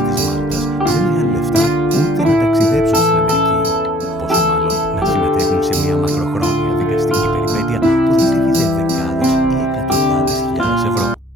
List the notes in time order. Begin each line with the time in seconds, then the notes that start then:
Already playing: A#2 D3 G3 A#3 F4 G4
0.17 D3, tambourine
0.51 A#3, tambourine
0.81 G4
0.85 A#2 F4, tambourine
1.23 A#3
1.55 D3 F4, tambourine
1.91 G3, tambourine
2.19 D4
2.25 A2 C#3 A3 E4 A4, tambourine
2.60 A3, tambourine
2.93 E3 A4, tambourine
3.29 C#4 A4, tambourine
3.65 E2, tambourine
4.00 C#4, tambourine
4.30 G4 A4
4.34 E3, tambourine
4.70 A3, tambourine
5.02 D2 D3 F4 G4, tambourine
5.06 D3 A3 F4
5.39 A3, tambourine
5.73 D3, tambourine
6.07 F4, tambourine
6.42 A2 F4, tambourine
6.81 A3
7.11 F4, tambourine
7.16 A2
7.47 A#2, tambourine
7.82 C3 G3 E4 G4, tambourine
8.19 G3, tambourine
8.54 E3, tambourine
8.89 C4, tambourine
9.22 C3 C4, tambourine
9.60 C4
9.90 D3 G4, tambourine
10.27 C3, tambourine
10.60 A#2 D4 F4, tambourine
10.64 A#2
10.97 G3, tambourine